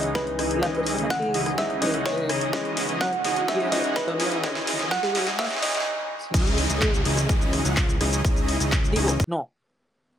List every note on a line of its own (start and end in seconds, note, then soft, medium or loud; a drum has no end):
0.00 5.82 C#2 medium
0.00 5.82 C#3 medium
0.00 0.61 E3 medium
0.00 5.82 E3 medium
0.00 0.62 G#3 medium
0.00 0.63 C#4 medium
0.00 0.21 C#4 medium
0.00 1.59 D#4 loud
0.00 0.21 D#4 medium
0.00 0.21 E4 medium
0.00 2.49 G#4 medium
0.00 0.21 G#4 medium
0.00 0.64 D#5 medium
0.00 5.82 D#5 medium
0.00 0.21 F#5 medium
0.00 closed hi-hat medium
0.00 riser medium
0.15 0.59 B4 medium
0.15 kick loud
0.15 snare medium
0.15 closed hi-hat medium
0.27 closed hi-hat soft
0.39 0.59 C#4 medium
0.39 0.59 D#4 medium
0.39 0.59 E4 medium
0.39 0.59 G#4 medium
0.39 0.59 D#5 loud
0.39 cross-stick medium
0.39 open hi-hat loud
0.51 closed hi-hat medium
0.61 1.54 E3 medium
0.61 1.55 G#3 medium
0.61 0.96 C#4 medium
0.61 1.55 C#4 medium
0.61 0.96 D#4 medium
0.61 0.96 D#5 medium
0.61 1.56 D#5 medium
0.61 kick loud
0.61 snare medium
0.61 closed hi-hat medium
0.75 closed hi-hat soft
0.87 open hi-hat loud
0.98 1.16 C#4 medium
0.98 1.16 D#4 medium
0.98 1.16 E4 medium
0.98 1.16 G#4 medium
0.98 1.16 D#5 medium
0.98 closed hi-hat medium
1.10 1.59 F#5 loud
1.10 kick loud
1.10 snare medium
1.10 closed hi-hat medium
1.22 closed hi-hat soft
1.34 1.52 C#4 medium
1.34 1.52 D#4 medium
1.34 1.52 E4 medium
1.34 1.52 G#4 medium
1.34 1.52 D#5 medium
1.34 open hi-hat loud
1.46 cross-stick medium
1.46 closed hi-hat medium
1.57 1.79 E3 medium
1.57 1.79 G#3 medium
1.57 1.79 C#4 medium
1.57 1.91 D#4 medium
1.57 1.79 D#4 medium
1.57 1.91 E4 medium
1.57 1.91 G#4 medium
1.57 1.91 D#5 medium
1.57 1.80 E5 loud
1.57 kick loud
1.57 snare medium
1.57 closed hi-hat medium
1.70 closed hi-hat soft
1.81 2.50 E3 medium
1.81 2.50 G#3 medium
1.81 2.51 C#4 medium
1.81 2.51 D#4 loud
1.81 2.04 D#5 medium
1.81 cross-stick medium
1.81 open hi-hat loud
1.94 2.11 C#4 medium
1.94 2.11 D#4 medium
1.94 2.11 E4 medium
1.94 2.11 G#4 medium
1.94 2.11 F#5 medium
1.94 closed hi-hat medium
2.06 2.50 C#5 medium
2.06 kick loud
2.06 snare medium
2.06 closed hi-hat medium
2.18 closed hi-hat soft
2.29 2.50 C#4 medium
2.29 2.50 D#4 medium
2.29 2.50 E4 medium
2.29 2.50 G#4 medium
2.29 2.50 D#5 loud
2.29 cross-stick medium
2.29 open hi-hat loud
2.41 closed hi-hat medium
2.52 3.45 E3 medium
2.52 3.45 G#3 medium
2.52 2.86 C#4 medium
2.52 3.46 C#4 medium
2.52 2.86 D#4 medium
2.52 2.86 E4 medium
2.52 5.83 F#4 medium
2.52 2.86 G#4 medium
2.52 2.86 D#5 loud
2.52 3.46 D#5 medium
2.52 kick loud
2.52 snare medium
2.52 closed hi-hat medium
2.65 closed hi-hat soft
2.77 snare medium
2.77 open hi-hat loud
2.89 3.06 C#4 medium
2.89 3.06 D#4 medium
2.89 3.06 E4 medium
2.89 3.06 G#4 medium
2.89 3.06 D#5 medium
2.89 closed hi-hat medium
3.01 3.45 F#5 loud
3.01 kick loud
3.01 snare medium
3.01 closed hi-hat soft
3.13 closed hi-hat soft
3.24 3.42 C#4 medium
3.24 3.42 D#4 medium
3.24 3.42 E4 medium
3.24 3.42 G#4 medium
3.24 3.42 D#5 medium
3.24 snare medium
3.24 open hi-hat loud
3.36 closed hi-hat medium
3.48 3.69 E3 medium
3.48 3.69 G#3 medium
3.48 3.81 C#4 medium
3.48 3.69 C#4 medium
3.48 3.81 D#4 medium
3.48 3.70 D#4 medium
3.48 3.81 E4 medium
3.48 3.81 G#4 medium
3.48 3.81 D#5 medium
3.48 3.73 E5 loud
3.48 kick loud
3.48 snare medium
3.48 closed hi-hat medium
3.60 closed hi-hat soft
3.71 4.40 E3 loud
3.71 4.40 G#3 medium
3.71 4.41 C#4 medium
3.71 4.41 D#4 loud
3.71 3.97 D#5 loud
3.71 snare medium
3.71 open hi-hat loud
3.84 4.02 C#4 medium
3.84 4.02 D#4 medium
3.84 4.02 E4 medium
3.84 4.02 G#4 medium
3.84 4.02 F#5 medium
3.84 closed hi-hat medium
3.96 4.40 B4 medium
3.96 kick loud
3.96 snare medium
3.96 closed hi-hat medium
4.08 closed hi-hat soft
4.20 4.40 C#4 medium
4.20 4.40 D#4 medium
4.20 4.40 E4 medium
4.20 4.40 G#4 medium
4.20 4.40 D#5 loud
4.20 snare medium
4.20 open hi-hat loud
4.32 closed hi-hat medium
4.42 5.35 E3 medium
4.42 5.36 G#3 medium
4.42 4.76 C#4 medium
4.42 5.36 C#4 medium
4.42 4.76 D#4 medium
4.42 4.76 E4 medium
4.42 4.76 G#4 medium
4.42 4.76 D#5 loud
4.42 5.37 D#5 medium
4.42 kick loud
4.42 snare medium
4.42 closed hi-hat medium
4.55 snare medium
4.55 closed hi-hat soft
4.67 snare loud
4.67 open hi-hat loud
4.79 4.97 C#4 medium
4.79 4.97 D#4 medium
4.79 4.97 E4 medium
4.79 4.97 G#4 medium
4.79 4.97 D#5 medium
4.79 snare medium
4.79 closed hi-hat soft
4.91 5.40 F#5 loud
4.91 kick loud
4.91 snare loud
4.91 closed hi-hat soft
5.03 snare medium
5.03 closed hi-hat soft
5.15 5.32 C#4 medium
5.15 5.32 D#4 medium
5.15 5.32 E4 medium
5.15 5.32 G#4 medium
5.15 5.32 D#5 medium
5.15 snare loud
5.15 open hi-hat loud
5.27 snare medium
5.27 closed hi-hat medium
5.38 5.60 E3 medium
5.38 5.60 G#3 medium
5.38 5.60 C#4 medium
5.38 5.60 D#4 medium
5.38 5.63 E5 loud
5.38 kick loud
5.38 snare loud
5.38 closed hi-hat medium
5.45 snare medium
5.51 snare medium
5.51 closed hi-hat soft
5.57 snare medium
5.61 5.86 E3 medium
5.61 5.86 G#3 medium
5.61 5.87 C#4 medium
5.61 5.87 D#4 medium
5.61 5.87 D#5 medium
5.61 snare loud
5.61 open hi-hat loud
5.68 snare loud
5.75 5.86 C#4 medium
5.75 5.86 D#4 medium
5.75 5.86 E4 medium
5.75 5.86 G#4 medium
5.75 5.86 F#5 medium
5.75 snare medium
5.75 closed hi-hat medium
5.80 snare medium
6.34 6.67 C#2 loud
6.34 9.24 C#3 medium
6.34 9.24 E3 medium
6.34 9.24 C#4 medium
6.34 6.67 C#4 medium
6.34 6.67 D#4 medium
6.34 6.67 E4 medium
6.34 9.24 G#4 medium
6.34 6.67 G#4 medium
6.34 9.24 C#5 medium
6.34 6.67 D#5 loud
6.34 kick loud
6.34 closed hi-hat medium
6.34 crash loud
6.34 downlifter medium
6.34 shaker medium
6.46 closed hi-hat soft
6.46 shaker soft
6.58 open hi-hat loud
6.70 7.03 C#2 loud
6.70 6.87 C#4 medium
6.70 6.87 D#4 medium
6.70 6.87 E4 medium
6.70 6.87 G#4 medium
6.70 6.87 D#5 medium
6.70 closed hi-hat medium
6.70 shaker medium
6.81 kick loud
6.81 clap loud
6.81 closed hi-hat medium
6.81 shaker medium
6.94 closed hi-hat soft
6.94 shaker soft
7.05 7.27 C#2 loud
7.05 7.23 C#4 medium
7.05 7.23 D#4 medium
7.05 7.23 E4 medium
7.05 7.23 G#4 medium
7.05 7.23 D#5 medium
7.05 open hi-hat loud
7.17 cross-stick medium
7.17 closed hi-hat medium
7.17 shaker medium
7.29 7.63 C#2 loud
7.29 7.62 C#4 medium
7.29 7.62 D#4 medium
7.29 7.62 E4 medium
7.29 7.62 G#4 medium
7.29 7.62 D#5 loud
7.29 kick loud
7.29 closed hi-hat medium
7.29 shaker medium
7.41 closed hi-hat soft
7.41 shaker soft
7.53 cross-stick medium
7.53 open hi-hat loud
7.65 7.98 C#2 loud
7.65 7.83 C#4 medium
7.65 7.83 D#4 medium
7.65 7.83 E4 medium
7.65 7.82 G#4 medium
7.65 7.83 F#5 medium
7.65 closed hi-hat medium
7.65 shaker medium
7.77 kick loud
7.77 clap loud
7.77 closed hi-hat medium
7.77 shaker medium
7.89 closed hi-hat soft
7.89 shaker soft
8.01 8.22 C#2 loud
8.01 8.21 C#4 medium
8.01 8.21 D#4 medium
8.01 8.21 E4 medium
8.01 8.21 G#4 medium
8.01 8.21 D#5 loud
8.01 cross-stick medium
8.01 open hi-hat loud
8.13 closed hi-hat medium
8.13 shaker medium
8.24 8.58 C#2 loud
8.24 8.57 C#4 medium
8.24 8.57 E4 medium
8.24 8.57 G#4 medium
8.24 kick loud
8.24 closed hi-hat medium
8.24 shaker medium
8.36 closed hi-hat soft
8.36 shaker soft
8.48 open hi-hat loud
8.60 8.94 C#2 loud
8.60 8.78 C#4 medium
8.60 8.78 D#4 medium
8.60 8.78 E4 medium
8.60 8.78 G#4 medium
8.60 8.78 D#5 medium
8.60 closed hi-hat medium
8.60 shaker medium
8.72 kick loud
8.72 clap loud
8.72 closed hi-hat medium
8.72 shaker medium
8.84 closed hi-hat soft
8.84 shaker soft
8.96 9.17 C#2 loud
8.96 9.13 C#4 medium
8.96 9.14 D#4 medium
8.96 9.14 E4 medium
8.96 9.13 G#4 medium
8.96 9.13 D#5 medium
8.96 open hi-hat loud
9.08 cross-stick medium
9.08 closed hi-hat medium
9.08 shaker medium
9.20 9.24 C#2 loud
9.20 9.24 C#4 medium
9.20 9.24 D#4 medium
9.20 9.24 E4 medium
9.20 9.24 G#4 medium
9.20 9.24 D#5 loud
9.20 kick loud
9.20 closed hi-hat medium
9.20 shaker medium